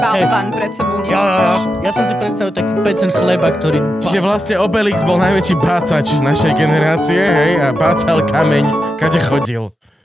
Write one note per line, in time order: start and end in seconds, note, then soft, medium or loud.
0.01 0.18 G#5 medium
0.20 0.46 B2 medium
0.20 0.38 D#4 medium
0.20 0.31 F#5 loud
0.30 0.48 G#5 medium
0.51 0.67 D#3 soft
0.51 0.67 A3 soft
0.51 0.68 B3 soft
0.51 0.61 A5 medium
0.61 0.78 B5 medium
0.79 1.05 E2 medium
0.79 0.97 G#3 medium
0.79 0.96 C#6 loud
0.99 1.08 B5 medium
1.08 1.25 E3 soft
1.08 1.25 G#3 soft
1.08 1.25 D4 soft
1.08 1.25 C#6 loud
1.27 1.37 D6 medium
1.37 1.63 A2 medium
1.37 1.55 C#4 medium
1.37 1.56 E5 medium
1.37 1.56 A5 medium
1.37 1.54 C#6 loud
1.55 1.81 B5 loud
1.65 1.82 E3 soft
1.65 1.82 A3 soft
1.65 1.83 C#4 medium
1.85 1.95 A5 medium
1.96 2.22 B2 medium
1.96 2.20 B4 medium
1.96 2.20 D5 medium
1.96 2.17 F#5 loud
2.23 2.28 G#5 medium
2.27 2.44 E3 soft
2.27 2.44 G#3 soft
2.27 2.44 D4 medium
2.57 2.82 A2 medium
2.57 2.74 C#4 medium
2.76 2.85 G#4 medium
2.85 3.02 E3 soft
2.85 3.03 A3 soft
2.85 3.03 C#4 soft
2.85 2.96 A4 medium
2.97 3.14 C#5 medium
3.14 3.40 B2 medium
3.14 3.31 D#3 soft
3.14 3.32 A3 soft
3.14 3.32 B3 soft
3.14 3.32 D#4 soft
3.14 3.38 A4 medium
3.14 3.39 B4 medium
3.14 3.35 D#5 loud
3.39 3.45 C#5 medium
3.44 3.70 E2 medium
3.44 3.61 E3 soft
3.44 3.63 G#3 soft
3.44 3.61 B3 soft
3.44 3.68 G#4 medium
3.44 3.68 B4 medium
3.44 3.66 D5 medium
3.70 3.98 A2 medium
3.70 4.01 C#4 medium
3.70 4.77 E4 medium
3.70 4.64 A4 medium
3.70 3.75 B4 medium
4.02 4.19 E3 soft
4.02 4.19 A3 soft
4.02 4.19 C#4 soft
4.32 4.58 E2 medium
4.63 4.79 E3 soft
4.63 4.80 A3 soft
4.63 4.81 C#4 soft
4.91 5.15 A1 medium
4.91 5.15 A2 medium
4.91 5.02 E5 medium
5.02 5.21 G4 medium
5.02 5.19 G5 medium
5.21 5.45 E1 medium
5.21 5.45 E2 medium
5.21 5.40 A4 medium
5.21 5.38 A5 medium
5.41 5.51 B4 medium
5.41 5.50 B5 medium
5.49 5.66 E3 soft
5.49 5.66 A3 soft
5.49 5.66 C#4 soft
5.49 5.60 C#6 medium
5.60 5.80 A4 medium
5.60 5.77 A5 medium
5.80 6.04 A1 medium
5.80 6.03 A2 medium
5.80 6.03 B4 medium
5.80 6.01 B5 medium
6.07 6.33 D2 medium
6.07 6.33 D3 medium
6.07 6.29 A4 medium
6.07 6.26 A5 medium
6.31 6.40 G#4 medium
6.31 6.39 G#5 medium
6.39 6.63 A1 medium
6.39 6.62 A2 medium
6.39 6.49 A5 medium
6.49 6.68 F#4 medium
6.49 6.66 F#5 medium
6.68 6.84 F#3 soft
6.68 6.85 A3 soft
6.68 6.84 C#4 soft
6.68 6.78 A5 medium
6.78 6.97 G#4 medium
6.78 6.95 G#5 medium
6.96 7.20 D2 medium
6.96 7.20 D3 medium
6.96 7.07 F#5 medium
7.08 7.27 A4 medium
7.08 7.25 A5 medium
7.26 7.52 D2 medium
7.26 7.52 D3 medium
7.26 7.37 F5 medium
7.35 7.55 A4 medium
7.35 7.53 A5 medium
7.54 7.71 F3 soft
7.54 7.71 A3 soft
7.54 7.72 D4 soft
7.54 7.74 B4 medium
7.54 7.71 B5 medium
7.76 7.86 C#5 medium
7.76 7.85 C#6 medium
7.84 8.10 A1 medium
7.84 8.10 A2 medium
7.84 7.95 D6 medium
7.96 8.15 B4 medium
7.96 8.13 B5 medium
8.14 8.38 G#1 medium
8.14 8.38 G#2 medium
8.14 8.38 C#5 medium
8.14 8.35 C#6 medium
8.39 8.68 A1 medium
8.39 8.68 A2 loud
8.39 8.61 B4 medium
8.39 8.59 B5 loud
8.64 8.74 A4 medium
8.64 8.73 A5 loud
8.72 8.89 E3 medium
8.72 8.89 A3 medium
8.72 8.89 C#4 soft
8.72 8.83 C#6 loud
8.82 9.02 A4 medium
8.82 9.00 A5 medium
9.03 9.28 E2 medium
9.03 9.28 E3 medium
9.03 9.12 C#6 loud
9.13 9.32 B4 medium
9.13 9.30 B5 medium
9.31 9.45 E3 medium
9.31 9.45 A3 soft
9.31 9.45 C#4 medium
9.31 9.41 A5 medium
9.42 9.45 C#6 medium